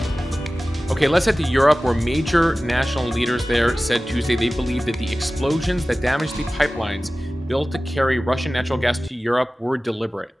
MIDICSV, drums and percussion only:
0, 0, Header, 1, 2, 480
1, 0, Start_track
1, 0, Tempo, 560748
1, 26, Time_signature, 4, 2, 24, 8
1, 7772, End_track
2, 0, Start_track
2, 0, Title_t, "Drums"
2, 26, Note_on_c, 9, 36, 108
2, 29, Note_on_c, 9, 46, 63
2, 36, Note_on_c, 9, 69, 39
2, 111, Note_off_c, 9, 36, 0
2, 115, Note_off_c, 9, 46, 0
2, 121, Note_off_c, 9, 69, 0
2, 158, Note_on_c, 9, 46, 28
2, 158, Note_on_c, 9, 77, 70
2, 244, Note_off_c, 9, 46, 0
2, 244, Note_off_c, 9, 77, 0
2, 267, Note_on_c, 9, 63, 82
2, 269, Note_on_c, 9, 64, 68
2, 273, Note_on_c, 9, 69, 66
2, 353, Note_off_c, 9, 63, 0
2, 354, Note_off_c, 9, 64, 0
2, 359, Note_off_c, 9, 69, 0
2, 395, Note_on_c, 9, 26, 72
2, 402, Note_on_c, 9, 69, 28
2, 481, Note_off_c, 9, 26, 0
2, 487, Note_off_c, 9, 69, 0
2, 508, Note_on_c, 9, 46, 63
2, 508, Note_on_c, 9, 77, 80
2, 515, Note_on_c, 9, 69, 41
2, 594, Note_off_c, 9, 46, 0
2, 594, Note_off_c, 9, 77, 0
2, 601, Note_off_c, 9, 69, 0
2, 637, Note_on_c, 9, 46, 41
2, 722, Note_off_c, 9, 46, 0
2, 757, Note_on_c, 9, 69, 71
2, 843, Note_off_c, 9, 69, 0
2, 874, Note_on_c, 9, 46, 31
2, 874, Note_on_c, 9, 77, 76
2, 877, Note_on_c, 9, 64, 69
2, 878, Note_on_c, 9, 63, 56
2, 881, Note_on_c, 9, 69, 31
2, 959, Note_off_c, 9, 46, 0
2, 959, Note_off_c, 9, 77, 0
2, 963, Note_off_c, 9, 64, 0
2, 964, Note_off_c, 9, 63, 0
2, 966, Note_off_c, 9, 69, 0
2, 984, Note_on_c, 9, 36, 111
2, 991, Note_on_c, 9, 46, 59
2, 998, Note_on_c, 9, 69, 39
2, 1070, Note_off_c, 9, 36, 0
2, 1077, Note_off_c, 9, 46, 0
2, 1083, Note_off_c, 9, 69, 0
2, 1109, Note_on_c, 9, 64, 89
2, 1114, Note_on_c, 9, 46, 29
2, 1121, Note_on_c, 9, 69, 28
2, 1195, Note_off_c, 9, 64, 0
2, 1200, Note_off_c, 9, 46, 0
2, 1206, Note_off_c, 9, 69, 0
2, 1229, Note_on_c, 9, 77, 83
2, 1235, Note_on_c, 9, 69, 73
2, 1314, Note_off_c, 9, 77, 0
2, 1321, Note_off_c, 9, 69, 0
2, 1365, Note_on_c, 9, 69, 32
2, 1450, Note_off_c, 9, 69, 0
2, 1469, Note_on_c, 9, 26, 70
2, 1469, Note_on_c, 9, 46, 60
2, 1476, Note_on_c, 9, 69, 41
2, 1555, Note_off_c, 9, 26, 0
2, 1555, Note_off_c, 9, 46, 0
2, 1562, Note_off_c, 9, 69, 0
2, 1588, Note_on_c, 9, 63, 82
2, 1597, Note_on_c, 9, 46, 31
2, 1597, Note_on_c, 9, 77, 75
2, 1604, Note_on_c, 9, 69, 30
2, 1673, Note_off_c, 9, 63, 0
2, 1683, Note_off_c, 9, 46, 0
2, 1683, Note_off_c, 9, 77, 0
2, 1689, Note_off_c, 9, 69, 0
2, 1703, Note_on_c, 9, 36, 99
2, 1716, Note_on_c, 9, 69, 72
2, 1789, Note_off_c, 9, 36, 0
2, 1801, Note_off_c, 9, 69, 0
2, 1836, Note_on_c, 9, 46, 44
2, 1843, Note_on_c, 9, 69, 33
2, 1922, Note_off_c, 9, 46, 0
2, 1929, Note_off_c, 9, 69, 0
2, 1943, Note_on_c, 9, 36, 101
2, 1949, Note_on_c, 9, 46, 62
2, 1949, Note_on_c, 9, 77, 76
2, 1956, Note_on_c, 9, 69, 37
2, 2028, Note_off_c, 9, 36, 0
2, 2035, Note_off_c, 9, 46, 0
2, 2035, Note_off_c, 9, 77, 0
2, 2041, Note_off_c, 9, 69, 0
2, 2074, Note_on_c, 9, 46, 30
2, 2160, Note_off_c, 9, 46, 0
2, 2180, Note_on_c, 9, 63, 83
2, 2192, Note_on_c, 9, 69, 61
2, 2266, Note_off_c, 9, 63, 0
2, 2277, Note_off_c, 9, 69, 0
2, 2309, Note_on_c, 9, 26, 73
2, 2309, Note_on_c, 9, 77, 81
2, 2316, Note_on_c, 9, 69, 30
2, 2395, Note_off_c, 9, 26, 0
2, 2395, Note_off_c, 9, 77, 0
2, 2402, Note_off_c, 9, 69, 0
2, 2421, Note_on_c, 9, 46, 65
2, 2427, Note_on_c, 9, 69, 41
2, 2506, Note_off_c, 9, 46, 0
2, 2513, Note_off_c, 9, 69, 0
2, 2548, Note_on_c, 9, 46, 43
2, 2633, Note_off_c, 9, 46, 0
2, 2663, Note_on_c, 9, 77, 76
2, 2669, Note_on_c, 9, 69, 69
2, 2748, Note_off_c, 9, 77, 0
2, 2755, Note_off_c, 9, 69, 0
2, 2789, Note_on_c, 9, 46, 33
2, 2791, Note_on_c, 9, 63, 54
2, 2796, Note_on_c, 9, 69, 31
2, 2875, Note_off_c, 9, 46, 0
2, 2877, Note_off_c, 9, 63, 0
2, 2882, Note_off_c, 9, 69, 0
2, 2903, Note_on_c, 9, 36, 108
2, 2904, Note_on_c, 9, 46, 65
2, 2911, Note_on_c, 9, 69, 42
2, 2989, Note_off_c, 9, 36, 0
2, 2990, Note_off_c, 9, 46, 0
2, 2996, Note_off_c, 9, 69, 0
2, 3029, Note_on_c, 9, 46, 31
2, 3029, Note_on_c, 9, 77, 83
2, 3036, Note_on_c, 9, 69, 29
2, 3115, Note_off_c, 9, 46, 0
2, 3115, Note_off_c, 9, 77, 0
2, 3122, Note_off_c, 9, 69, 0
2, 3144, Note_on_c, 9, 36, 58
2, 3151, Note_on_c, 9, 69, 70
2, 3229, Note_off_c, 9, 36, 0
2, 3236, Note_off_c, 9, 69, 0
2, 3277, Note_on_c, 9, 69, 31
2, 3363, Note_off_c, 9, 69, 0
2, 3385, Note_on_c, 9, 26, 72
2, 3385, Note_on_c, 9, 46, 66
2, 3385, Note_on_c, 9, 77, 78
2, 3391, Note_on_c, 9, 69, 41
2, 3470, Note_off_c, 9, 26, 0
2, 3470, Note_off_c, 9, 46, 0
2, 3470, Note_off_c, 9, 77, 0
2, 3477, Note_off_c, 9, 69, 0
2, 3501, Note_on_c, 9, 63, 78
2, 3512, Note_on_c, 9, 46, 31
2, 3518, Note_on_c, 9, 69, 28
2, 3587, Note_off_c, 9, 63, 0
2, 3597, Note_off_c, 9, 46, 0
2, 3604, Note_off_c, 9, 69, 0
2, 3625, Note_on_c, 9, 64, 89
2, 3628, Note_on_c, 9, 69, 72
2, 3710, Note_off_c, 9, 64, 0
2, 3713, Note_off_c, 9, 69, 0
2, 3751, Note_on_c, 9, 46, 42
2, 3751, Note_on_c, 9, 77, 86
2, 3757, Note_on_c, 9, 69, 31
2, 3836, Note_off_c, 9, 46, 0
2, 3836, Note_off_c, 9, 77, 0
2, 3843, Note_off_c, 9, 69, 0
2, 3863, Note_on_c, 9, 46, 65
2, 3864, Note_on_c, 9, 36, 111
2, 3869, Note_on_c, 9, 69, 41
2, 3948, Note_off_c, 9, 46, 0
2, 3950, Note_off_c, 9, 36, 0
2, 3955, Note_off_c, 9, 69, 0
2, 3990, Note_on_c, 9, 46, 30
2, 3996, Note_on_c, 9, 69, 26
2, 4075, Note_off_c, 9, 46, 0
2, 4082, Note_off_c, 9, 69, 0
2, 4096, Note_on_c, 9, 64, 77
2, 4098, Note_on_c, 9, 63, 89
2, 4102, Note_on_c, 9, 77, 70
2, 4109, Note_on_c, 9, 69, 70
2, 4181, Note_off_c, 9, 64, 0
2, 4184, Note_off_c, 9, 63, 0
2, 4187, Note_off_c, 9, 77, 0
2, 4194, Note_off_c, 9, 69, 0
2, 4229, Note_on_c, 9, 26, 78
2, 4235, Note_on_c, 9, 69, 30
2, 4314, Note_off_c, 9, 26, 0
2, 4321, Note_off_c, 9, 69, 0
2, 4342, Note_on_c, 9, 46, 67
2, 4349, Note_on_c, 9, 69, 44
2, 4428, Note_off_c, 9, 46, 0
2, 4435, Note_off_c, 9, 69, 0
2, 4469, Note_on_c, 9, 46, 47
2, 4469, Note_on_c, 9, 77, 76
2, 4475, Note_on_c, 9, 69, 28
2, 4554, Note_off_c, 9, 46, 0
2, 4554, Note_off_c, 9, 77, 0
2, 4561, Note_off_c, 9, 69, 0
2, 4591, Note_on_c, 9, 69, 72
2, 4677, Note_off_c, 9, 69, 0
2, 4701, Note_on_c, 9, 63, 57
2, 4705, Note_on_c, 9, 64, 71
2, 4710, Note_on_c, 9, 46, 33
2, 4717, Note_on_c, 9, 69, 34
2, 4786, Note_off_c, 9, 63, 0
2, 4791, Note_off_c, 9, 64, 0
2, 4796, Note_off_c, 9, 46, 0
2, 4803, Note_off_c, 9, 69, 0
2, 4823, Note_on_c, 9, 36, 110
2, 4824, Note_on_c, 9, 46, 67
2, 4824, Note_on_c, 9, 77, 75
2, 4831, Note_on_c, 9, 69, 38
2, 4909, Note_off_c, 9, 36, 0
2, 4910, Note_off_c, 9, 46, 0
2, 4910, Note_off_c, 9, 77, 0
2, 4916, Note_off_c, 9, 69, 0
2, 4943, Note_on_c, 9, 64, 85
2, 4950, Note_on_c, 9, 46, 32
2, 4957, Note_on_c, 9, 69, 28
2, 5029, Note_off_c, 9, 64, 0
2, 5036, Note_off_c, 9, 46, 0
2, 5042, Note_off_c, 9, 69, 0
2, 5063, Note_on_c, 9, 36, 58
2, 5069, Note_on_c, 9, 69, 74
2, 5149, Note_off_c, 9, 36, 0
2, 5154, Note_off_c, 9, 69, 0
2, 5192, Note_on_c, 9, 46, 33
2, 5192, Note_on_c, 9, 77, 79
2, 5199, Note_on_c, 9, 69, 32
2, 5278, Note_off_c, 9, 46, 0
2, 5278, Note_off_c, 9, 77, 0
2, 5285, Note_off_c, 9, 69, 0
2, 5305, Note_on_c, 9, 26, 75
2, 5305, Note_on_c, 9, 46, 67
2, 5312, Note_on_c, 9, 69, 43
2, 5391, Note_off_c, 9, 26, 0
2, 5391, Note_off_c, 9, 46, 0
2, 5398, Note_off_c, 9, 69, 0
2, 5428, Note_on_c, 9, 46, 32
2, 5430, Note_on_c, 9, 63, 83
2, 5435, Note_on_c, 9, 69, 29
2, 5514, Note_off_c, 9, 46, 0
2, 5516, Note_off_c, 9, 63, 0
2, 5520, Note_off_c, 9, 69, 0
2, 5539, Note_on_c, 9, 77, 81
2, 5542, Note_on_c, 9, 36, 100
2, 5546, Note_on_c, 9, 69, 75
2, 5625, Note_off_c, 9, 77, 0
2, 5627, Note_off_c, 9, 36, 0
2, 5632, Note_off_c, 9, 69, 0
2, 5668, Note_on_c, 9, 46, 47
2, 5675, Note_on_c, 9, 69, 33
2, 5754, Note_off_c, 9, 46, 0
2, 5760, Note_off_c, 9, 69, 0
2, 5781, Note_on_c, 9, 77, 48
2, 5788, Note_on_c, 9, 69, 35
2, 5867, Note_off_c, 9, 77, 0
2, 5873, Note_off_c, 9, 69, 0
2, 6020, Note_on_c, 9, 63, 80
2, 6027, Note_on_c, 9, 69, 59
2, 6106, Note_off_c, 9, 63, 0
2, 6113, Note_off_c, 9, 69, 0
2, 6156, Note_on_c, 9, 69, 29
2, 6241, Note_off_c, 9, 69, 0
2, 6270, Note_on_c, 9, 69, 36
2, 6356, Note_off_c, 9, 69, 0
2, 6397, Note_on_c, 9, 69, 27
2, 6482, Note_off_c, 9, 69, 0
2, 6508, Note_on_c, 9, 69, 63
2, 6594, Note_off_c, 9, 69, 0
2, 6628, Note_on_c, 9, 77, 67
2, 6635, Note_on_c, 9, 63, 49
2, 6635, Note_on_c, 9, 69, 30
2, 6714, Note_off_c, 9, 77, 0
2, 6720, Note_off_c, 9, 63, 0
2, 6720, Note_off_c, 9, 69, 0
2, 6749, Note_on_c, 9, 69, 34
2, 6835, Note_off_c, 9, 69, 0
2, 6875, Note_on_c, 9, 69, 28
2, 6960, Note_off_c, 9, 69, 0
2, 6990, Note_on_c, 9, 69, 63
2, 7075, Note_off_c, 9, 69, 0
2, 7116, Note_on_c, 9, 69, 28
2, 7202, Note_off_c, 9, 69, 0
2, 7230, Note_on_c, 9, 69, 37
2, 7315, Note_off_c, 9, 69, 0
2, 7350, Note_on_c, 9, 63, 70
2, 7436, Note_off_c, 9, 63, 0
2, 7464, Note_on_c, 9, 64, 84
2, 7466, Note_on_c, 9, 69, 68
2, 7550, Note_off_c, 9, 64, 0
2, 7551, Note_off_c, 9, 69, 0
2, 7597, Note_on_c, 9, 69, 29
2, 7682, Note_off_c, 9, 69, 0
2, 7709, Note_on_c, 9, 69, 37
2, 7772, Note_off_c, 9, 69, 0
2, 7772, End_track
0, 0, End_of_file